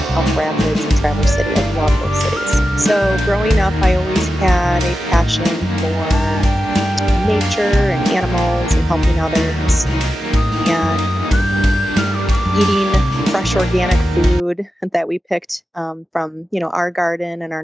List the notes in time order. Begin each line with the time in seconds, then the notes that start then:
Already playing: D3 A3 C4 F#4 C5 D5 F#5
0.09 C2, shaker
0.26 snare, shaker
0.42 shaker
0.58 A1, snare, shaker
0.75 snare, shaker
0.90 G1 G2 G3 D4 A#4 D5, kick, ride, shaker
1.23 D4 D5, kick, ride, shaker
1.56 G1 G3 F5, snare, ride, shaker
1.74 G5
1.88 D4 C6, kick, ride, shaker
2.04 F#1 D6
2.21 A#3, ride, shaker
2.37 F6
2.53 C2 D3, kick, ride, shaker
2.85 A#3 G6, snare, ride, shaker
3.02 A#1
3.18 D4, ride, shaker
3.50 D#2 D#3 F#3 D#4 D#5, kick, ride, shaker
3.83 D#4, kick, ride, shaker
4.16 D#2 F#3, snare, ride, shaker
4.48 D#4, kick, ride, shaker
4.64 C2
4.80 A#3, ride, shaker
5.13 A2 D#3, kick, ride, shaker
5.45 A#3, snare, ride, shaker
5.62 F#2
5.78 D#4, ride, shaker
6.10 G2 D4 G4 D5 A#5, kick, ride, shaker
6.43 D4 G5, kick, ride, shaker
6.75 G2 G3, snare, ride, shaker
7.08 D4, kick, ride, shaker
7.25 F#2
7.40 A#3 F5, ride, shaker
7.72 C3 D3 G5, kick, ride, shaker
8.05 A#3, snare, ride, shaker
8.22 A#1
8.37 D4, ride, shaker
8.70 D#2 D#3 F#3 D#4 D#5, kick, ride, shaker
9.03 D#4, kick, ride, shaker
9.35 D#2 F#3, snare, ride, shaker
9.68 D#4, kick, ride, shaker
9.85 C2, snare
10.00 A#3, ride, shaker
10.33 A2 D#3 D#6, kick, ride, shaker
10.51 snare
10.66 A#3, snare, ride, shaker
10.82 F#2
10.98 D#4, ride, shaker
11.30 G2 D4 G4 D5 G6, kick, ride, shaker
11.63 D4, kick, ride, shaker
11.95 G2 G3 F6, snare, ride, shaker
12.14 D6
12.29 D4 D6, kick, ride, shaker
12.46 F#2
12.61 A#3, ride, shaker
12.94 C3 D3, kick, ride, shaker
13.11 snare
13.26 A#3, snare, ride, shaker
13.43 A#1
13.59 D4, ride, shaker
13.91 D#2 D#3 F#3 D#4 D#5, kick, ride, shaker
14.23 D#4, kick, ride, shaker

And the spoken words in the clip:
Elk Rapids, and Traverse City. I love those cities. So, growing up, I always had a passion for nature and animals and helping others and um, eating fresh organic food that we picked um, from you know our garden and our